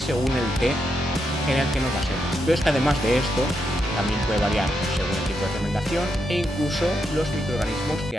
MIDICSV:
0, 0, Header, 1, 6, 480
1, 0, Start_track
1, 0, Tempo, 588235
1, 458, Time_signature, 4, 2, 24, 8
1, 6619, End_track
2, 0, Start_track
2, 0, Title_t, "Lead electric guitar"
2, 0, Program_c, 0, 29
2, 3828, Note_on_c, 0, 72, 74
2, 4295, Note_off_c, 0, 72, 0
2, 4299, Note_on_c, 0, 71, 69
2, 4780, Note_off_c, 0, 71, 0
2, 4783, Note_on_c, 0, 74, 75
2, 5255, Note_off_c, 0, 74, 0
2, 5264, Note_on_c, 0, 74, 73
2, 5745, Note_off_c, 0, 74, 0
2, 5755, Note_on_c, 0, 74, 71
2, 6242, Note_off_c, 0, 74, 0
2, 6245, Note_on_c, 0, 71, 77
2, 6619, Note_off_c, 0, 71, 0
2, 6619, End_track
3, 0, Start_track
3, 0, Title_t, "Distorted electric guitar"
3, 0, Program_c, 1, 30
3, 0, Note_on_c, 1, 43, 68
3, 0, Note_on_c, 1, 50, 73
3, 170, Note_off_c, 1, 43, 0
3, 170, Note_off_c, 1, 50, 0
3, 230, Note_on_c, 1, 43, 87
3, 232, Note_on_c, 1, 50, 94
3, 240, Note_on_c, 1, 55, 93
3, 457, Note_off_c, 1, 43, 0
3, 458, Note_off_c, 1, 50, 0
3, 462, Note_off_c, 1, 55, 0
3, 466, Note_on_c, 1, 41, 89
3, 472, Note_on_c, 1, 48, 100
3, 473, Note_on_c, 1, 53, 104
3, 927, Note_off_c, 1, 48, 0
3, 930, Note_on_c, 1, 50, 87
3, 932, Note_off_c, 1, 53, 0
3, 935, Note_off_c, 1, 41, 0
3, 935, Note_on_c, 1, 57, 102
3, 945, Note_on_c, 1, 62, 104
3, 1407, Note_off_c, 1, 50, 0
3, 1410, Note_off_c, 1, 57, 0
3, 1415, Note_off_c, 1, 62, 0
3, 1424, Note_on_c, 1, 48, 90
3, 1430, Note_on_c, 1, 55, 95
3, 1436, Note_on_c, 1, 60, 95
3, 1654, Note_off_c, 1, 48, 0
3, 1657, Note_off_c, 1, 55, 0
3, 1659, Note_on_c, 1, 41, 96
3, 1660, Note_off_c, 1, 60, 0
3, 1662, Note_on_c, 1, 48, 91
3, 1672, Note_on_c, 1, 53, 103
3, 1891, Note_off_c, 1, 41, 0
3, 1893, Note_off_c, 1, 48, 0
3, 1898, Note_off_c, 1, 53, 0
3, 1904, Note_on_c, 1, 41, 67
3, 1909, Note_on_c, 1, 48, 62
3, 2093, Note_off_c, 1, 41, 0
3, 2096, Note_off_c, 1, 48, 0
3, 2138, Note_on_c, 1, 43, 83
3, 2145, Note_on_c, 1, 50, 96
3, 2153, Note_on_c, 1, 55, 98
3, 2371, Note_off_c, 1, 43, 0
3, 2374, Note_off_c, 1, 50, 0
3, 2379, Note_off_c, 1, 55, 0
3, 2380, Note_on_c, 1, 43, 95
3, 2390, Note_on_c, 1, 50, 106
3, 2392, Note_on_c, 1, 55, 115
3, 2846, Note_off_c, 1, 43, 0
3, 2849, Note_on_c, 1, 41, 94
3, 2853, Note_off_c, 1, 50, 0
3, 2856, Note_on_c, 1, 48, 98
3, 2858, Note_off_c, 1, 55, 0
3, 2863, Note_on_c, 1, 53, 96
3, 3087, Note_off_c, 1, 41, 0
3, 3090, Note_off_c, 1, 48, 0
3, 3092, Note_off_c, 1, 53, 0
3, 3094, Note_on_c, 1, 45, 84
3, 3095, Note_on_c, 1, 52, 96
3, 3102, Note_on_c, 1, 57, 97
3, 3315, Note_off_c, 1, 45, 0
3, 3318, Note_on_c, 1, 47, 93
3, 3321, Note_off_c, 1, 52, 0
3, 3324, Note_on_c, 1, 54, 91
3, 3327, Note_off_c, 1, 57, 0
3, 3330, Note_on_c, 1, 59, 102
3, 3561, Note_off_c, 1, 47, 0
3, 3564, Note_off_c, 1, 54, 0
3, 3567, Note_off_c, 1, 59, 0
3, 3567, Note_on_c, 1, 50, 86
3, 3575, Note_on_c, 1, 57, 98
3, 3583, Note_on_c, 1, 62, 92
3, 3794, Note_on_c, 1, 41, 90
3, 3804, Note_off_c, 1, 50, 0
3, 3807, Note_on_c, 1, 48, 91
3, 3809, Note_off_c, 1, 57, 0
3, 3813, Note_on_c, 1, 53, 104
3, 3814, Note_off_c, 1, 62, 0
3, 4038, Note_off_c, 1, 48, 0
3, 4039, Note_off_c, 1, 41, 0
3, 4041, Note_on_c, 1, 50, 89
3, 4042, Note_off_c, 1, 53, 0
3, 4046, Note_on_c, 1, 57, 89
3, 4056, Note_on_c, 1, 62, 102
3, 4278, Note_off_c, 1, 50, 0
3, 4284, Note_on_c, 1, 43, 84
3, 4285, Note_off_c, 1, 57, 0
3, 4287, Note_on_c, 1, 50, 88
3, 4291, Note_off_c, 1, 62, 0
3, 4292, Note_on_c, 1, 55, 91
3, 4517, Note_off_c, 1, 43, 0
3, 4519, Note_off_c, 1, 50, 0
3, 4521, Note_off_c, 1, 55, 0
3, 4539, Note_on_c, 1, 43, 64
3, 4539, Note_on_c, 1, 50, 82
3, 4755, Note_off_c, 1, 43, 0
3, 4755, Note_off_c, 1, 50, 0
3, 4784, Note_on_c, 1, 43, 75
3, 4791, Note_on_c, 1, 50, 83
3, 4791, Note_on_c, 1, 55, 90
3, 5007, Note_off_c, 1, 43, 0
3, 5011, Note_off_c, 1, 50, 0
3, 5011, Note_off_c, 1, 55, 0
3, 5023, Note_on_c, 1, 43, 58
3, 5029, Note_on_c, 1, 50, 67
3, 5237, Note_off_c, 1, 43, 0
3, 5240, Note_off_c, 1, 50, 0
3, 5264, Note_on_c, 1, 43, 66
3, 5269, Note_on_c, 1, 50, 80
3, 5478, Note_off_c, 1, 43, 0
3, 5481, Note_off_c, 1, 50, 0
3, 5506, Note_on_c, 1, 43, 84
3, 5511, Note_on_c, 1, 50, 96
3, 5518, Note_on_c, 1, 55, 85
3, 5729, Note_off_c, 1, 43, 0
3, 5731, Note_off_c, 1, 50, 0
3, 5735, Note_off_c, 1, 55, 0
3, 5737, Note_on_c, 1, 43, 68
3, 5745, Note_on_c, 1, 50, 72
3, 5955, Note_off_c, 1, 43, 0
3, 5959, Note_off_c, 1, 50, 0
3, 5979, Note_on_c, 1, 43, 68
3, 5987, Note_on_c, 1, 50, 77
3, 6196, Note_off_c, 1, 43, 0
3, 6200, Note_off_c, 1, 50, 0
3, 6220, Note_on_c, 1, 43, 89
3, 6230, Note_on_c, 1, 50, 89
3, 6235, Note_on_c, 1, 55, 98
3, 6446, Note_off_c, 1, 43, 0
3, 6451, Note_off_c, 1, 50, 0
3, 6454, Note_off_c, 1, 55, 0
3, 6470, Note_on_c, 1, 43, 65
3, 6482, Note_on_c, 1, 50, 79
3, 6619, Note_off_c, 1, 43, 0
3, 6619, Note_off_c, 1, 50, 0
3, 6619, End_track
4, 0, Start_track
4, 0, Title_t, "Distorted electric guitar"
4, 0, Program_c, 2, 30
4, 3352, Note_on_c, 2, 47, 84
4, 3357, Note_on_c, 2, 54, 92
4, 3366, Note_on_c, 2, 59, 97
4, 3578, Note_off_c, 2, 47, 0
4, 3581, Note_off_c, 2, 54, 0
4, 3585, Note_off_c, 2, 59, 0
4, 3601, Note_on_c, 2, 50, 86
4, 3823, Note_off_c, 2, 50, 0
4, 3837, Note_on_c, 2, 41, 89
4, 4061, Note_off_c, 2, 41, 0
4, 6619, End_track
5, 0, Start_track
5, 0, Title_t, "Picked electric bass"
5, 0, Program_c, 3, 34
5, 0, Note_on_c, 3, 31, 69
5, 193, Note_off_c, 3, 31, 0
5, 220, Note_on_c, 3, 31, 102
5, 442, Note_off_c, 3, 31, 0
5, 458, Note_on_c, 3, 29, 93
5, 906, Note_off_c, 3, 29, 0
5, 929, Note_on_c, 3, 38, 91
5, 1381, Note_off_c, 3, 38, 0
5, 1415, Note_on_c, 3, 36, 97
5, 1640, Note_off_c, 3, 36, 0
5, 1655, Note_on_c, 3, 29, 101
5, 1880, Note_off_c, 3, 29, 0
5, 1889, Note_on_c, 3, 29, 70
5, 2117, Note_off_c, 3, 29, 0
5, 2131, Note_on_c, 3, 31, 99
5, 2358, Note_off_c, 3, 31, 0
5, 2377, Note_on_c, 3, 31, 94
5, 2825, Note_off_c, 3, 31, 0
5, 2844, Note_on_c, 3, 29, 89
5, 3074, Note_off_c, 3, 29, 0
5, 3089, Note_on_c, 3, 33, 83
5, 3317, Note_off_c, 3, 33, 0
5, 3334, Note_on_c, 3, 35, 94
5, 3559, Note_off_c, 3, 35, 0
5, 3578, Note_on_c, 3, 38, 91
5, 3802, Note_off_c, 3, 38, 0
5, 3817, Note_on_c, 3, 29, 87
5, 4041, Note_off_c, 3, 29, 0
5, 4052, Note_on_c, 3, 38, 94
5, 4279, Note_off_c, 3, 38, 0
5, 4294, Note_on_c, 3, 31, 83
5, 4512, Note_off_c, 3, 31, 0
5, 4539, Note_on_c, 3, 31, 75
5, 4755, Note_off_c, 3, 31, 0
5, 4774, Note_on_c, 3, 31, 79
5, 4993, Note_off_c, 3, 31, 0
5, 5015, Note_on_c, 3, 31, 77
5, 5233, Note_off_c, 3, 31, 0
5, 5252, Note_on_c, 3, 31, 83
5, 5472, Note_off_c, 3, 31, 0
5, 5498, Note_on_c, 3, 31, 80
5, 5715, Note_off_c, 3, 31, 0
5, 5733, Note_on_c, 3, 31, 73
5, 5952, Note_off_c, 3, 31, 0
5, 5976, Note_on_c, 3, 31, 90
5, 6194, Note_off_c, 3, 31, 0
5, 6218, Note_on_c, 3, 31, 81
5, 6436, Note_off_c, 3, 31, 0
5, 6455, Note_on_c, 3, 31, 83
5, 6619, Note_off_c, 3, 31, 0
5, 6619, End_track
6, 0, Start_track
6, 0, Title_t, "Drums"
6, 219, Note_on_c, 9, 36, 101
6, 301, Note_off_c, 9, 36, 0
6, 455, Note_on_c, 9, 49, 88
6, 459, Note_on_c, 9, 36, 96
6, 537, Note_off_c, 9, 49, 0
6, 541, Note_off_c, 9, 36, 0
6, 940, Note_on_c, 9, 46, 57
6, 948, Note_on_c, 9, 38, 112
6, 1022, Note_off_c, 9, 46, 0
6, 1029, Note_off_c, 9, 38, 0
6, 1416, Note_on_c, 9, 36, 95
6, 1417, Note_on_c, 9, 46, 59
6, 1498, Note_off_c, 9, 36, 0
6, 1498, Note_off_c, 9, 46, 0
6, 1655, Note_on_c, 9, 36, 108
6, 1737, Note_off_c, 9, 36, 0
6, 1894, Note_on_c, 9, 46, 64
6, 1901, Note_on_c, 9, 38, 110
6, 1976, Note_off_c, 9, 46, 0
6, 1983, Note_off_c, 9, 38, 0
6, 2134, Note_on_c, 9, 36, 102
6, 2215, Note_off_c, 9, 36, 0
6, 2375, Note_on_c, 9, 36, 91
6, 2378, Note_on_c, 9, 46, 57
6, 2456, Note_off_c, 9, 36, 0
6, 2460, Note_off_c, 9, 46, 0
6, 2741, Note_on_c, 9, 38, 33
6, 2823, Note_off_c, 9, 38, 0
6, 2850, Note_on_c, 9, 46, 55
6, 2858, Note_on_c, 9, 38, 109
6, 2932, Note_off_c, 9, 46, 0
6, 2939, Note_off_c, 9, 38, 0
6, 3093, Note_on_c, 9, 36, 109
6, 3174, Note_off_c, 9, 36, 0
6, 3334, Note_on_c, 9, 36, 62
6, 3415, Note_off_c, 9, 36, 0
6, 3453, Note_on_c, 9, 36, 60
6, 3535, Note_off_c, 9, 36, 0
6, 3575, Note_on_c, 9, 36, 78
6, 3657, Note_off_c, 9, 36, 0
6, 3694, Note_on_c, 9, 36, 67
6, 3776, Note_off_c, 9, 36, 0
6, 3814, Note_on_c, 9, 36, 82
6, 3896, Note_off_c, 9, 36, 0
6, 3936, Note_on_c, 9, 38, 73
6, 4018, Note_off_c, 9, 38, 0
6, 4054, Note_on_c, 9, 36, 96
6, 4136, Note_off_c, 9, 36, 0
6, 4180, Note_on_c, 9, 38, 88
6, 4261, Note_off_c, 9, 38, 0
6, 4289, Note_on_c, 9, 46, 48
6, 4294, Note_on_c, 9, 36, 99
6, 4370, Note_off_c, 9, 46, 0
6, 4376, Note_off_c, 9, 36, 0
6, 4777, Note_on_c, 9, 46, 50
6, 4784, Note_on_c, 9, 38, 95
6, 4859, Note_off_c, 9, 46, 0
6, 4866, Note_off_c, 9, 38, 0
6, 5015, Note_on_c, 9, 36, 76
6, 5096, Note_off_c, 9, 36, 0
6, 5253, Note_on_c, 9, 46, 50
6, 5254, Note_on_c, 9, 36, 100
6, 5334, Note_off_c, 9, 46, 0
6, 5336, Note_off_c, 9, 36, 0
6, 5737, Note_on_c, 9, 46, 52
6, 5744, Note_on_c, 9, 38, 103
6, 5818, Note_off_c, 9, 46, 0
6, 5826, Note_off_c, 9, 38, 0
6, 6216, Note_on_c, 9, 46, 53
6, 6217, Note_on_c, 9, 36, 99
6, 6298, Note_off_c, 9, 46, 0
6, 6299, Note_off_c, 9, 36, 0
6, 6619, End_track
0, 0, End_of_file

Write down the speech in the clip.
según el té en el que nos basemos. Pero es que además de esto, también puede variar según el tiempo de fermentación e incluso los microorganismos que